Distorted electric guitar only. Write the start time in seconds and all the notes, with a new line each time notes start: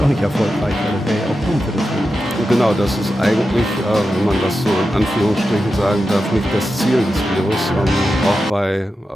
0.00 G2 D3
0.18 G2 D3
0.35 G2 D3
0.52 G2 D3
0.69 G2 D3 G3
0.90 G2 D3
1.07 G2 D3
1.26 G2 D3
1.43 G2 D3
1.60 G2 D3
1.79 G2 D3
1.97 G2 D3
2.14 C3 G3 C4
2.32 C3 G3
2.51 C3 G3
2.69 C3 G3
2.88 C3 G3
3.05 C3 G3
3.24 C3 G3
3.41 C3 G3
3.56 C3 G3 C4
3.77 C3 G3
3.96 C3 G3
4.14 C3 G3
4.30 F2 C3 F3
4.49 F2 C3
4.65 E2 B2 E3
4.83 E2 B2
5.01 C3 G3 C4
5.18 C3 G3
5.34 C3 G3
5.54 C3 G3
5.71 C3 G3
5.89 C3 G3
6.07 C3 G3
6.24 C3 G3
6.43 C3 G3 C4
6.62 C3 G3
6.79 C3 G3
6.99 C3 G3
7.14 G2 D3 G3
7.34 G2 D3
7.50 F2 C3 F3
7.69 F2 C3
7.87 C3 G3 C4
8.04 C3 G3 C4
8.23 C3 G3 C4
8.39 C3 G3 C4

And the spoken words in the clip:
auch nicht erfolgreich, weil das wäre ja auch dumm für das Virus. Genau, das ist eigentlich, äh, wenn man das so in Anführungsstrichen sagen darf, nicht das Ziel des Virus. Ähm, auch bei,